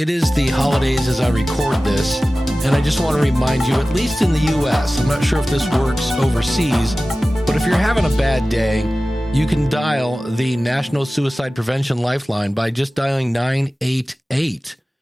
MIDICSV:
0, 0, Header, 1, 7, 480
1, 0, Start_track
1, 0, Tempo, 500000
1, 215, Time_signature, 4, 2, 24, 8
1, 13086, End_track
2, 0, Start_track
2, 0, Title_t, "Synth arpeggio sound"
2, 0, Program_c, 0, 84
2, 215, Note_on_c, 0, 81, 83
2, 293, Note_off_c, 0, 81, 0
2, 339, Note_on_c, 0, 76, 75
2, 412, Note_off_c, 0, 76, 0
2, 455, Note_on_c, 0, 72, 77
2, 571, Note_off_c, 0, 72, 0
2, 695, Note_on_c, 0, 69, 98
2, 772, Note_off_c, 0, 69, 0
2, 935, Note_on_c, 0, 81, 78
2, 981, Note_off_c, 0, 81, 0
2, 1175, Note_on_c, 0, 76, 77
2, 1252, Note_off_c, 0, 76, 0
2, 1299, Note_on_c, 0, 72, 80
2, 1371, Note_off_c, 0, 72, 0
2, 1415, Note_on_c, 0, 69, 102
2, 1461, Note_off_c, 0, 69, 0
2, 1539, Note_on_c, 0, 81, 103
2, 1612, Note_off_c, 0, 81, 0
2, 1656, Note_on_c, 0, 76, 88
2, 1702, Note_off_c, 0, 76, 0
2, 1780, Note_on_c, 0, 72, 76
2, 1852, Note_off_c, 0, 72, 0
2, 1896, Note_on_c, 0, 69, 75
2, 1942, Note_off_c, 0, 69, 0
2, 2020, Note_on_c, 0, 81, 106
2, 2092, Note_off_c, 0, 81, 0
2, 2136, Note_on_c, 0, 81, 85
2, 2213, Note_off_c, 0, 81, 0
2, 2260, Note_on_c, 0, 76, 78
2, 2332, Note_off_c, 0, 76, 0
2, 2376, Note_on_c, 0, 72, 76
2, 2492, Note_off_c, 0, 72, 0
2, 2616, Note_on_c, 0, 69, 104
2, 2693, Note_off_c, 0, 69, 0
2, 2856, Note_on_c, 0, 81, 79
2, 2902, Note_off_c, 0, 81, 0
2, 3095, Note_on_c, 0, 76, 78
2, 3173, Note_off_c, 0, 76, 0
2, 3219, Note_on_c, 0, 72, 82
2, 3292, Note_off_c, 0, 72, 0
2, 3335, Note_on_c, 0, 69, 112
2, 3381, Note_off_c, 0, 69, 0
2, 3460, Note_on_c, 0, 81, 96
2, 3532, Note_off_c, 0, 81, 0
2, 3575, Note_on_c, 0, 76, 87
2, 3622, Note_off_c, 0, 76, 0
2, 3699, Note_on_c, 0, 72, 71
2, 3771, Note_off_c, 0, 72, 0
2, 3815, Note_on_c, 0, 69, 76
2, 3861, Note_off_c, 0, 69, 0
2, 3939, Note_on_c, 0, 81, 112
2, 4011, Note_off_c, 0, 81, 0
2, 4055, Note_on_c, 0, 78, 81
2, 4132, Note_off_c, 0, 78, 0
2, 4178, Note_on_c, 0, 74, 81
2, 4251, Note_off_c, 0, 74, 0
2, 4295, Note_on_c, 0, 69, 78
2, 4411, Note_off_c, 0, 69, 0
2, 4535, Note_on_c, 0, 66, 103
2, 4613, Note_off_c, 0, 66, 0
2, 4774, Note_on_c, 0, 78, 77
2, 4821, Note_off_c, 0, 78, 0
2, 5015, Note_on_c, 0, 74, 80
2, 5092, Note_off_c, 0, 74, 0
2, 5138, Note_on_c, 0, 69, 83
2, 5211, Note_off_c, 0, 69, 0
2, 5254, Note_on_c, 0, 66, 105
2, 5301, Note_off_c, 0, 66, 0
2, 5378, Note_on_c, 0, 78, 104
2, 5451, Note_off_c, 0, 78, 0
2, 5494, Note_on_c, 0, 74, 88
2, 5541, Note_off_c, 0, 74, 0
2, 5619, Note_on_c, 0, 69, 74
2, 5691, Note_off_c, 0, 69, 0
2, 5735, Note_on_c, 0, 66, 77
2, 5781, Note_off_c, 0, 66, 0
2, 5858, Note_on_c, 0, 78, 110
2, 5931, Note_off_c, 0, 78, 0
2, 5974, Note_on_c, 0, 78, 84
2, 6052, Note_off_c, 0, 78, 0
2, 6099, Note_on_c, 0, 74, 79
2, 6172, Note_off_c, 0, 74, 0
2, 6215, Note_on_c, 0, 69, 78
2, 6331, Note_off_c, 0, 69, 0
2, 6455, Note_on_c, 0, 66, 102
2, 6532, Note_off_c, 0, 66, 0
2, 6695, Note_on_c, 0, 78, 77
2, 6741, Note_off_c, 0, 78, 0
2, 6935, Note_on_c, 0, 74, 76
2, 7012, Note_off_c, 0, 74, 0
2, 7059, Note_on_c, 0, 69, 80
2, 7131, Note_off_c, 0, 69, 0
2, 7175, Note_on_c, 0, 66, 105
2, 7221, Note_off_c, 0, 66, 0
2, 7299, Note_on_c, 0, 78, 96
2, 7371, Note_off_c, 0, 78, 0
2, 7415, Note_on_c, 0, 74, 87
2, 7461, Note_off_c, 0, 74, 0
2, 7539, Note_on_c, 0, 69, 77
2, 7611, Note_off_c, 0, 69, 0
2, 7655, Note_on_c, 0, 69, 91
2, 8101, Note_off_c, 0, 69, 0
2, 13086, End_track
3, 0, Start_track
3, 0, Title_t, "Analog synth pad"
3, 0, Program_c, 1, 89
3, 215, Note_on_c, 1, 64, 71
3, 559, Note_on_c, 1, 81, 78
3, 774, Note_on_c, 1, 72, 89
3, 4055, Note_on_c, 1, 66, 86
3, 4485, Note_on_c, 1, 74, 86
3, 5270, Note_off_c, 1, 72, 0
3, 5594, Note_off_c, 1, 64, 0
3, 7654, Note_on_c, 1, 64, 80
3, 7655, Note_off_c, 1, 66, 0
3, 7655, Note_off_c, 1, 74, 0
3, 7655, Note_off_c, 1, 81, 0
3, 7729, Note_on_c, 1, 72, 83
3, 8041, Note_on_c, 1, 81, 76
3, 10551, Note_off_c, 1, 64, 0
3, 10626, Note_off_c, 1, 72, 0
3, 10938, Note_off_c, 1, 81, 0
3, 13086, End_track
4, 0, Start_track
4, 0, Title_t, "Analog synth lead"
4, 0, Program_c, 2, 81
4, 215, Note_on_c, 2, 60, 107
4, 1562, Note_off_c, 2, 60, 0
4, 1655, Note_on_c, 2, 60, 99
4, 2615, Note_on_c, 2, 57, 107
4, 2630, Note_off_c, 2, 60, 0
4, 3962, Note_off_c, 2, 57, 0
4, 4054, Note_on_c, 2, 62, 106
4, 5402, Note_off_c, 2, 62, 0
4, 5494, Note_on_c, 2, 59, 97
4, 6362, Note_off_c, 2, 59, 0
4, 6454, Note_on_c, 2, 57, 108
4, 7649, Note_off_c, 2, 57, 0
4, 7655, Note_on_c, 2, 57, 108
4, 10552, Note_off_c, 2, 57, 0
4, 13086, End_track
5, 0, Start_track
5, 0, Title_t, "Synth drone"
5, 0, Program_c, 3, 95
5, 215, Note_on_c, 3, 45, 83
5, 7644, Note_off_c, 3, 45, 0
5, 7655, Note_on_c, 3, 45, 75
5, 10552, Note_off_c, 3, 45, 0
5, 13086, End_track
6, 0, Start_track
6, 0, Title_t, "Analog synth bass"
6, 0, Program_c, 4, 38
6, 455, Note_on_c, 4, 33, 95
6, 616, Note_off_c, 4, 33, 0
6, 935, Note_on_c, 4, 33, 89
6, 1096, Note_off_c, 4, 33, 0
6, 1414, Note_on_c, 4, 33, 97
6, 1576, Note_off_c, 4, 33, 0
6, 1894, Note_on_c, 4, 33, 81
6, 2056, Note_off_c, 4, 33, 0
6, 2375, Note_on_c, 4, 33, 98
6, 2536, Note_off_c, 4, 33, 0
6, 2855, Note_on_c, 4, 33, 85
6, 3016, Note_off_c, 4, 33, 0
6, 3334, Note_on_c, 4, 33, 96
6, 3496, Note_off_c, 4, 33, 0
6, 3814, Note_on_c, 4, 33, 79
6, 3976, Note_off_c, 4, 33, 0
6, 4294, Note_on_c, 4, 33, 99
6, 4456, Note_off_c, 4, 33, 0
6, 4774, Note_on_c, 4, 33, 88
6, 4936, Note_off_c, 4, 33, 0
6, 5255, Note_on_c, 4, 33, 96
6, 5416, Note_off_c, 4, 33, 0
6, 5735, Note_on_c, 4, 33, 80
6, 5897, Note_off_c, 4, 33, 0
6, 6215, Note_on_c, 4, 33, 94
6, 6376, Note_off_c, 4, 33, 0
6, 6695, Note_on_c, 4, 33, 92
6, 6856, Note_off_c, 4, 33, 0
6, 7175, Note_on_c, 4, 33, 100
6, 7336, Note_off_c, 4, 33, 0
6, 7655, Note_on_c, 4, 33, 98
6, 9296, Note_off_c, 4, 33, 0
6, 13086, End_track
7, 0, Start_track
7, 0, Title_t, "Drums"
7, 211, Note_on_c, 9, 82, 66
7, 215, Note_on_c, 9, 36, 123
7, 215, Note_on_c, 9, 51, 54
7, 307, Note_off_c, 9, 82, 0
7, 311, Note_off_c, 9, 36, 0
7, 311, Note_off_c, 9, 51, 0
7, 339, Note_on_c, 9, 82, 37
7, 435, Note_off_c, 9, 82, 0
7, 455, Note_on_c, 9, 46, 99
7, 455, Note_on_c, 9, 51, 76
7, 551, Note_off_c, 9, 46, 0
7, 551, Note_off_c, 9, 51, 0
7, 579, Note_on_c, 9, 39, 39
7, 579, Note_on_c, 9, 45, 94
7, 580, Note_on_c, 9, 82, 91
7, 675, Note_off_c, 9, 39, 0
7, 675, Note_off_c, 9, 45, 0
7, 676, Note_off_c, 9, 82, 0
7, 691, Note_on_c, 9, 82, 69
7, 695, Note_on_c, 9, 36, 127
7, 695, Note_on_c, 9, 39, 127
7, 695, Note_on_c, 9, 51, 58
7, 787, Note_off_c, 9, 82, 0
7, 791, Note_off_c, 9, 36, 0
7, 791, Note_off_c, 9, 39, 0
7, 791, Note_off_c, 9, 51, 0
7, 811, Note_on_c, 9, 82, 36
7, 907, Note_off_c, 9, 82, 0
7, 935, Note_on_c, 9, 46, 96
7, 935, Note_on_c, 9, 51, 76
7, 935, Note_on_c, 9, 77, 51
7, 1031, Note_off_c, 9, 46, 0
7, 1031, Note_off_c, 9, 51, 0
7, 1031, Note_off_c, 9, 77, 0
7, 1050, Note_on_c, 9, 82, 72
7, 1146, Note_off_c, 9, 82, 0
7, 1175, Note_on_c, 9, 36, 123
7, 1175, Note_on_c, 9, 45, 100
7, 1175, Note_on_c, 9, 51, 59
7, 1176, Note_on_c, 9, 82, 70
7, 1271, Note_off_c, 9, 36, 0
7, 1271, Note_off_c, 9, 45, 0
7, 1271, Note_off_c, 9, 51, 0
7, 1272, Note_off_c, 9, 82, 0
7, 1307, Note_on_c, 9, 82, 40
7, 1403, Note_off_c, 9, 82, 0
7, 1415, Note_on_c, 9, 46, 102
7, 1415, Note_on_c, 9, 51, 78
7, 1511, Note_off_c, 9, 46, 0
7, 1511, Note_off_c, 9, 51, 0
7, 1536, Note_on_c, 9, 82, 73
7, 1632, Note_off_c, 9, 82, 0
7, 1652, Note_on_c, 9, 82, 65
7, 1655, Note_on_c, 9, 36, 116
7, 1655, Note_on_c, 9, 39, 125
7, 1655, Note_on_c, 9, 51, 57
7, 1748, Note_off_c, 9, 82, 0
7, 1751, Note_off_c, 9, 36, 0
7, 1751, Note_off_c, 9, 39, 0
7, 1751, Note_off_c, 9, 51, 0
7, 1776, Note_on_c, 9, 82, 41
7, 1779, Note_on_c, 9, 45, 98
7, 1779, Note_on_c, 9, 77, 51
7, 1872, Note_off_c, 9, 82, 0
7, 1875, Note_off_c, 9, 45, 0
7, 1875, Note_off_c, 9, 77, 0
7, 1894, Note_on_c, 9, 46, 91
7, 1894, Note_on_c, 9, 51, 80
7, 1990, Note_off_c, 9, 46, 0
7, 1990, Note_off_c, 9, 51, 0
7, 2018, Note_on_c, 9, 82, 84
7, 2114, Note_off_c, 9, 82, 0
7, 2134, Note_on_c, 9, 51, 55
7, 2135, Note_on_c, 9, 36, 122
7, 2142, Note_on_c, 9, 82, 71
7, 2230, Note_off_c, 9, 51, 0
7, 2231, Note_off_c, 9, 36, 0
7, 2238, Note_off_c, 9, 82, 0
7, 2258, Note_on_c, 9, 39, 42
7, 2259, Note_on_c, 9, 82, 45
7, 2354, Note_off_c, 9, 39, 0
7, 2355, Note_off_c, 9, 82, 0
7, 2374, Note_on_c, 9, 45, 85
7, 2374, Note_on_c, 9, 46, 113
7, 2374, Note_on_c, 9, 51, 76
7, 2470, Note_off_c, 9, 45, 0
7, 2470, Note_off_c, 9, 46, 0
7, 2470, Note_off_c, 9, 51, 0
7, 2499, Note_on_c, 9, 82, 88
7, 2595, Note_off_c, 9, 82, 0
7, 2614, Note_on_c, 9, 39, 127
7, 2614, Note_on_c, 9, 51, 55
7, 2614, Note_on_c, 9, 77, 51
7, 2615, Note_on_c, 9, 36, 127
7, 2615, Note_on_c, 9, 82, 68
7, 2710, Note_off_c, 9, 39, 0
7, 2710, Note_off_c, 9, 51, 0
7, 2710, Note_off_c, 9, 77, 0
7, 2711, Note_off_c, 9, 36, 0
7, 2711, Note_off_c, 9, 82, 0
7, 2734, Note_on_c, 9, 82, 36
7, 2830, Note_off_c, 9, 82, 0
7, 2854, Note_on_c, 9, 46, 102
7, 2854, Note_on_c, 9, 51, 77
7, 2950, Note_off_c, 9, 46, 0
7, 2950, Note_off_c, 9, 51, 0
7, 2978, Note_on_c, 9, 45, 88
7, 2981, Note_on_c, 9, 82, 80
7, 3074, Note_off_c, 9, 45, 0
7, 3077, Note_off_c, 9, 82, 0
7, 3089, Note_on_c, 9, 82, 73
7, 3094, Note_on_c, 9, 51, 57
7, 3095, Note_on_c, 9, 36, 127
7, 3185, Note_off_c, 9, 82, 0
7, 3190, Note_off_c, 9, 51, 0
7, 3191, Note_off_c, 9, 36, 0
7, 3215, Note_on_c, 9, 82, 46
7, 3311, Note_off_c, 9, 82, 0
7, 3334, Note_on_c, 9, 46, 108
7, 3334, Note_on_c, 9, 51, 74
7, 3430, Note_off_c, 9, 46, 0
7, 3430, Note_off_c, 9, 51, 0
7, 3458, Note_on_c, 9, 77, 54
7, 3458, Note_on_c, 9, 82, 81
7, 3554, Note_off_c, 9, 77, 0
7, 3554, Note_off_c, 9, 82, 0
7, 3570, Note_on_c, 9, 82, 71
7, 3574, Note_on_c, 9, 39, 127
7, 3574, Note_on_c, 9, 45, 89
7, 3574, Note_on_c, 9, 51, 56
7, 3575, Note_on_c, 9, 36, 127
7, 3666, Note_off_c, 9, 82, 0
7, 3670, Note_off_c, 9, 39, 0
7, 3670, Note_off_c, 9, 45, 0
7, 3670, Note_off_c, 9, 51, 0
7, 3671, Note_off_c, 9, 36, 0
7, 3701, Note_on_c, 9, 82, 44
7, 3797, Note_off_c, 9, 82, 0
7, 3814, Note_on_c, 9, 46, 96
7, 3814, Note_on_c, 9, 51, 75
7, 3910, Note_off_c, 9, 46, 0
7, 3910, Note_off_c, 9, 51, 0
7, 3942, Note_on_c, 9, 82, 84
7, 4038, Note_off_c, 9, 82, 0
7, 4053, Note_on_c, 9, 82, 75
7, 4054, Note_on_c, 9, 51, 54
7, 4055, Note_on_c, 9, 36, 127
7, 4149, Note_off_c, 9, 82, 0
7, 4150, Note_off_c, 9, 51, 0
7, 4151, Note_off_c, 9, 36, 0
7, 4178, Note_on_c, 9, 45, 90
7, 4181, Note_on_c, 9, 82, 42
7, 4274, Note_off_c, 9, 45, 0
7, 4277, Note_off_c, 9, 82, 0
7, 4294, Note_on_c, 9, 46, 112
7, 4294, Note_on_c, 9, 51, 67
7, 4294, Note_on_c, 9, 77, 53
7, 4390, Note_off_c, 9, 46, 0
7, 4390, Note_off_c, 9, 51, 0
7, 4390, Note_off_c, 9, 77, 0
7, 4418, Note_on_c, 9, 39, 39
7, 4422, Note_on_c, 9, 82, 83
7, 4514, Note_off_c, 9, 39, 0
7, 4518, Note_off_c, 9, 82, 0
7, 4533, Note_on_c, 9, 39, 125
7, 4533, Note_on_c, 9, 51, 51
7, 4533, Note_on_c, 9, 82, 78
7, 4535, Note_on_c, 9, 36, 127
7, 4629, Note_off_c, 9, 39, 0
7, 4629, Note_off_c, 9, 51, 0
7, 4629, Note_off_c, 9, 82, 0
7, 4631, Note_off_c, 9, 36, 0
7, 4658, Note_on_c, 9, 82, 38
7, 4754, Note_off_c, 9, 82, 0
7, 4774, Note_on_c, 9, 45, 94
7, 4774, Note_on_c, 9, 46, 100
7, 4774, Note_on_c, 9, 51, 77
7, 4870, Note_off_c, 9, 45, 0
7, 4870, Note_off_c, 9, 46, 0
7, 4870, Note_off_c, 9, 51, 0
7, 4897, Note_on_c, 9, 82, 90
7, 4993, Note_off_c, 9, 82, 0
7, 5010, Note_on_c, 9, 82, 72
7, 5014, Note_on_c, 9, 51, 54
7, 5015, Note_on_c, 9, 36, 127
7, 5106, Note_off_c, 9, 82, 0
7, 5110, Note_off_c, 9, 51, 0
7, 5111, Note_off_c, 9, 36, 0
7, 5138, Note_on_c, 9, 77, 52
7, 5139, Note_on_c, 9, 82, 44
7, 5234, Note_off_c, 9, 77, 0
7, 5235, Note_off_c, 9, 82, 0
7, 5254, Note_on_c, 9, 46, 108
7, 5254, Note_on_c, 9, 51, 69
7, 5350, Note_off_c, 9, 46, 0
7, 5350, Note_off_c, 9, 51, 0
7, 5377, Note_on_c, 9, 82, 84
7, 5378, Note_on_c, 9, 45, 100
7, 5473, Note_off_c, 9, 82, 0
7, 5474, Note_off_c, 9, 45, 0
7, 5494, Note_on_c, 9, 39, 127
7, 5494, Note_on_c, 9, 51, 54
7, 5494, Note_on_c, 9, 82, 63
7, 5495, Note_on_c, 9, 36, 127
7, 5590, Note_off_c, 9, 39, 0
7, 5590, Note_off_c, 9, 51, 0
7, 5590, Note_off_c, 9, 82, 0
7, 5591, Note_off_c, 9, 36, 0
7, 5622, Note_on_c, 9, 82, 47
7, 5718, Note_off_c, 9, 82, 0
7, 5734, Note_on_c, 9, 46, 99
7, 5734, Note_on_c, 9, 51, 76
7, 5830, Note_off_c, 9, 46, 0
7, 5830, Note_off_c, 9, 51, 0
7, 5855, Note_on_c, 9, 82, 88
7, 5951, Note_off_c, 9, 82, 0
7, 5974, Note_on_c, 9, 45, 93
7, 5974, Note_on_c, 9, 51, 53
7, 5974, Note_on_c, 9, 77, 56
7, 5975, Note_on_c, 9, 36, 125
7, 5975, Note_on_c, 9, 82, 64
7, 6070, Note_off_c, 9, 45, 0
7, 6070, Note_off_c, 9, 51, 0
7, 6070, Note_off_c, 9, 77, 0
7, 6071, Note_off_c, 9, 36, 0
7, 6071, Note_off_c, 9, 82, 0
7, 6098, Note_on_c, 9, 39, 38
7, 6098, Note_on_c, 9, 82, 38
7, 6194, Note_off_c, 9, 39, 0
7, 6194, Note_off_c, 9, 82, 0
7, 6215, Note_on_c, 9, 46, 108
7, 6215, Note_on_c, 9, 51, 72
7, 6311, Note_off_c, 9, 46, 0
7, 6311, Note_off_c, 9, 51, 0
7, 6341, Note_on_c, 9, 82, 90
7, 6437, Note_off_c, 9, 82, 0
7, 6454, Note_on_c, 9, 39, 120
7, 6454, Note_on_c, 9, 51, 54
7, 6455, Note_on_c, 9, 36, 127
7, 6456, Note_on_c, 9, 82, 75
7, 6550, Note_off_c, 9, 39, 0
7, 6550, Note_off_c, 9, 51, 0
7, 6551, Note_off_c, 9, 36, 0
7, 6552, Note_off_c, 9, 82, 0
7, 6578, Note_on_c, 9, 45, 95
7, 6579, Note_on_c, 9, 82, 41
7, 6674, Note_off_c, 9, 45, 0
7, 6675, Note_off_c, 9, 82, 0
7, 6694, Note_on_c, 9, 46, 99
7, 6694, Note_on_c, 9, 51, 72
7, 6790, Note_off_c, 9, 46, 0
7, 6790, Note_off_c, 9, 51, 0
7, 6817, Note_on_c, 9, 82, 83
7, 6818, Note_on_c, 9, 77, 55
7, 6913, Note_off_c, 9, 82, 0
7, 6914, Note_off_c, 9, 77, 0
7, 6934, Note_on_c, 9, 51, 54
7, 6935, Note_on_c, 9, 36, 127
7, 6938, Note_on_c, 9, 82, 73
7, 7030, Note_off_c, 9, 51, 0
7, 7031, Note_off_c, 9, 36, 0
7, 7034, Note_off_c, 9, 82, 0
7, 7066, Note_on_c, 9, 82, 42
7, 7162, Note_off_c, 9, 82, 0
7, 7174, Note_on_c, 9, 45, 94
7, 7174, Note_on_c, 9, 46, 105
7, 7174, Note_on_c, 9, 51, 69
7, 7270, Note_off_c, 9, 45, 0
7, 7270, Note_off_c, 9, 46, 0
7, 7270, Note_off_c, 9, 51, 0
7, 7298, Note_on_c, 9, 82, 80
7, 7394, Note_off_c, 9, 82, 0
7, 7414, Note_on_c, 9, 39, 122
7, 7414, Note_on_c, 9, 51, 50
7, 7415, Note_on_c, 9, 36, 127
7, 7416, Note_on_c, 9, 82, 66
7, 7510, Note_off_c, 9, 39, 0
7, 7510, Note_off_c, 9, 51, 0
7, 7511, Note_off_c, 9, 36, 0
7, 7512, Note_off_c, 9, 82, 0
7, 7532, Note_on_c, 9, 82, 47
7, 7628, Note_off_c, 9, 82, 0
7, 7654, Note_on_c, 9, 49, 84
7, 7655, Note_on_c, 9, 36, 115
7, 7750, Note_off_c, 9, 49, 0
7, 7751, Note_off_c, 9, 36, 0
7, 7781, Note_on_c, 9, 82, 83
7, 7877, Note_off_c, 9, 82, 0
7, 13086, End_track
0, 0, End_of_file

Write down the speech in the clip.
It is the holidays as I record this, and I just want to remind you, at least in the US, I'm not sure if this works overseas, but if you're having a bad day, you can dial the National Suicide Prevention Lifeline by just dialing 988.